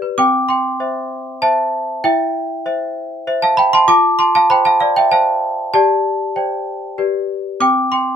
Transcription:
celesta
Already playing: G4 B4 D5
0.02 B4
0.18 C4 G5 D6
0.49 G5 C6
0.80 C5 E5
1.42 C5 E5 A5
2.04 E4 E5 G5
2.66 C5 E5
3.27 C5 E5
3.42 F5 A5
3.57 G5 B5
3.73 A5 C6
3.88 F4 A5 D6
4.19 A5 C6
4.35 F5 A5
4.50 C5 G5 B5
4.65 F5 A5
4.80 D5 F5
4.96 E5 G5
5.11 C5 F5 A5
5.74 G4 D5 A5
6.36 C5 D5 G5
6.98 G4 B4 D5
7.60 C4 G5 D6
7.92 G5 C6

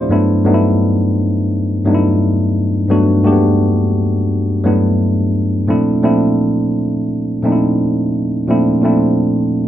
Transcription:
tine electric piano
Already playing: A#2 F3 A3 C4 D4 F4 G4 C5 D5 E5
0.00 E4
0.09 G2 F#3 A3 B3 D4 E4
0.45 G2 F#3 A3 B3 D4 D#4
0.54 E4
1.85 G2 F#3 A3 B3 D4 D#4
1.94 E4
2.89 G2 F#3 A3 B3 D4 F#4
3.24 G2 A3 A#3 D4 F#4 G4
3.32 B3
4.64 G2 F#3 A3 B3 D4 E4
5.67 A#2 F3 A3 C4 D4 E4
6.02 A#2 F3 A3 C4 D4 E4
7.43 A#2 F3 A3 C4 D4 D#4
7.52 E4
8.48 A#2 F3 A3 C4 D4 E4
8.82 A#2 F3 A3 C4 D4 E4

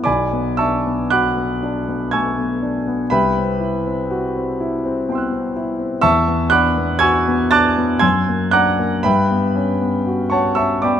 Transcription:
grand piano
0.04 B1 D5 G#5 B5 D6
0.33 B3
0.57 D4 E5 A5 C#6 E6
0.86 B3
1.10 F#4 F#5 B5 D6 F#6
1.37 B3
1.63 D4
1.89 B3
2.11 A3 G#5 C#6 E6 G#6
2.38 B3
2.62 D4
2.87 B3
3.10 C2 B4 E5 G5 B5
3.38 C4
3.61 E4
3.87 C4
4.11 F#4
4.37 C4
4.60 E4
4.85 C4
5.09 B3 G5 C6
5.15 E6 F#6
5.32 C4
5.56 E4
5.79 C4
6.01 E2 E5 A5 C#6 E6
6.28 B3
6.50 D4 F#5 B5 D6 F#6
6.78 B3
6.99 F#4 G#5 C#6 E6 G#6
7.28 B3
7.51 D4 A5 D6 F#6 A6
7.77 B3
7.99 F#2 G#5 C6 E6 G#6
8.29 A#3
8.51 D4 F#5 A#5 D6 F#6
8.79 A#3
9.03 G2 B4 E5 G5 B5
9.31 B3
9.55 C#4
9.82 B3
10.07 F#4
10.30 B3 C#5 F#5 A5 C#6
10.55 C#4 E5 A5 C#6 E6
10.82 B3 D5 G5 B5 D6

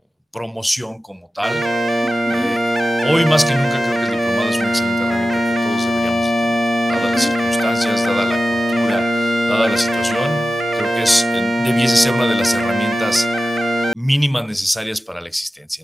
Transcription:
bagpipes
1.43 A#2 A#3 A#4
1.62 C5 D5
1.89 D5
2.08 F5 G5
2.31 D5 G5
2.56 F5
2.76 G5 A5
2.99 F5 A5
3.26 D5
3.49 C5
3.56 A#4
3.64 C5
3.92 A#4 D5
4.09 D#5 F5
4.19 D5
4.43 D#5
4.61 F5 G5
5.11 G#4
5.30 A#4 C5
5.56 D5
6.90 A#4 F5
7.14 C5 D5
7.35 D5 F5
7.60 F5 G5
7.82 G5
7.86 D5
8.05 F5 G5
8.31 D#5
8.73 F5
8.77 D5
8.90 G5 A5
8.98 F5
9.64 A#4 G5
9.76 C5
9.81 A#4
9.88 C5 D5
10.12 D5 F5
10.60 F5
10.73 D5
10.80 F5
10.85 C5
11.08 A#4
12.42 C5
12.46 A#4
12.60 D5 F5
12.70 C5
12.92 D5
13.15 F5
13.34 G5
13.38 D5
13.57 F5 G5
13.84 G5

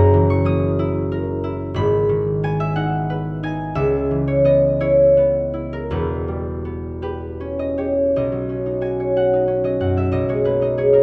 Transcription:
harp
Already playing: F#1 F#2 C#4 C#5 F#5 A#5
0.14 E3
0.30 C#6
0.45 A#3 D#6
0.79 E4
1.12 A#4
1.44 E4
1.74 G#1 G#2 B5
2.09 D#3
2.43 B3 G#5
2.60 E5
2.76 D#4 F#5
3.10 B4
3.43 D#4 G#5
3.75 C#2 E5
4.11 E3
4.28 C#5
4.44 B3 D#5
4.80 E4 C#5
5.17 B3
5.54 E4
5.73 A#4
5.90 E1 E2 B4
6.28 G3
6.65 B3
7.02 G4 B4
7.40 C#4
7.59 D#5
7.78 G4 C#5
8.16 B1 D#5
8.32 F#3
8.49 C#4
8.66 D#4
8.81 F#4 G#5
9.00 C#5
9.16 F#4 F#5
9.33 D#4
9.48 C#4
9.64 F#3 D#5
9.80 F#2 F#5
9.97 F#3 E5
10.12 B1 D#5
10.29 G#3 C#5
10.45 A#3 B4
10.61 D#4 D#5
10.78 G#4 C#5
10.93 D#4 A#4

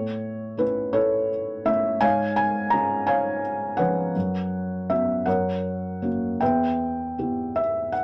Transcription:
felt piano
Already playing: A2 A4 C#5
0.57 A3 C#4 E4 B4
0.93 E4 A4 C#5
1.65 A3 C#4 E4 E5
2.01 G#2 C#5 F5 G#5
2.36 G#5
2.70 G#3 C#4 F4 A#5
3.07 C#5 F5 G#5
3.77 F3 G#3 C#4 B4 C#5 F#5
4.16 F#2
4.90 B3 C#4 F#4 E5
5.26 F#2 A#4 C#5 F#5
6.02 A#3 C#4 F#4
6.41 E2 B4 E5 G5
7.18 B3 E4 G4
7.56 E5
7.92 F#5

